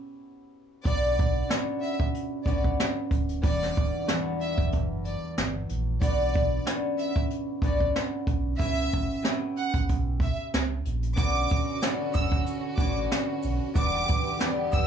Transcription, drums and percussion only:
0.85 kick loud
0.85 closed hi-hat loud
1.17 kick loud
1.17 closed hi-hat medium
1.50 snare loud
1.50 closed hi-hat loud
1.83 closed hi-hat medium
2.00 kick loud
2.14 closed hi-hat medium
2.46 kick loud
2.46 closed hi-hat medium
2.64 kick medium
2.79 snare loud
2.79 closed hi-hat medium
3.11 kick medium
3.11 closed hi-hat medium
3.29 closed hi-hat medium
3.44 kick loud
3.44 closed hi-hat medium
3.62 snare soft
3.75 kick loud
3.75 closed hi-hat medium
4.08 snare loud
4.08 closed hi-hat loud
4.41 closed hi-hat medium
4.58 kick loud
4.72 kick loud
4.72 closed hi-hat medium
5.05 closed hi-hat medium
5.37 snare loud
5.37 closed hi-hat medium
5.69 closed hi-hat medium
6.02 kick loud
6.02 closed hi-hat loud
6.33 kick loud
6.33 closed hi-hat medium
6.67 snare loud
6.67 closed hi-hat loud
6.99 closed hi-hat medium
7.16 kick loud
7.16 closed hi-hat medium
7.30 closed hi-hat medium
7.62 kick loud
7.62 closed hi-hat medium
7.80 kick medium
7.95 snare loud
7.95 closed hi-hat medium
8.27 kick loud
8.27 closed hi-hat medium
8.60 kick loud
8.60 closed hi-hat medium
8.91 kick loud
8.91 closed hi-hat medium
9.10 closed hi-hat medium
9.25 snare loud
9.25 closed hi-hat loud
9.57 closed hi-hat medium
9.74 kick loud
9.74 closed hi-hat medium
9.89 kick medium
9.89 closed hi-hat medium
10.20 kick loud
10.20 closed hi-hat medium
10.53 snare loud
10.53 closed hi-hat medium
10.85 closed hi-hat medium
11.03 closed hi-hat medium
11.18 kick loud
11.18 closed hi-hat loud
11.18 maracas medium
11.36 closed hi-hat medium
11.49 kick loud
11.49 closed hi-hat medium
11.49 maracas medium
11.82 snare loud
11.82 closed hi-hat loud
11.82 maracas medium
12.14 kick loud
12.14 closed hi-hat medium
12.14 high woodblock medium
12.14 maracas soft
12.32 kick loud
12.46 closed hi-hat medium
12.46 maracas medium
12.78 kick loud
12.78 closed hi-hat medium
12.78 maracas soft
13.11 snare loud
13.11 closed hi-hat medium
13.11 maracas medium
13.43 open hi-hat medium
13.43 maracas medium
13.76 kick loud
13.76 closed hi-hat loud
13.76 maracas medium
13.94 closed hi-hat medium
14.07 kick loud
14.07 closed hi-hat medium
14.07 maracas medium
14.40 snare loud
14.40 closed hi-hat loud
14.40 maracas medium
14.72 kick medium
14.72 closed hi-hat medium
14.72 high woodblock medium
14.72 maracas soft

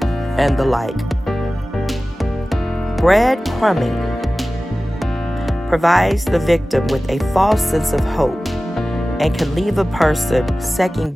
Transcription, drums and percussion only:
0.02 kick loud
0.48 kick loud
0.64 cross-stick medium
1.11 kick medium
1.89 finger snap loud
1.89 snare loud
2.20 kick medium
2.52 kick loud
2.98 kick loud
3.14 cross-stick medium
3.46 finger snap loud
3.46 snare loud
4.24 kick medium
4.39 finger snap loud
4.39 snare loud
5.02 kick loud
5.48 kick loud
6.11 kick medium
6.27 kick medium
6.89 finger snap medium
6.89 cross-stick loud
6.89 snare loud
7.20 kick medium
7.52 kick loud
7.98 kick loud
8.14 cross-stick medium
8.46 finger snap loud
8.46 snare loud
9.24 kick medium
9.39 finger snap loud
9.39 snare loud
10.02 kick loud
10.48 kick loud
10.64 cross-stick medium

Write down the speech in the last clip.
and the like. Breadcrumbing provides the victim with a false sense of hope and can leave a person second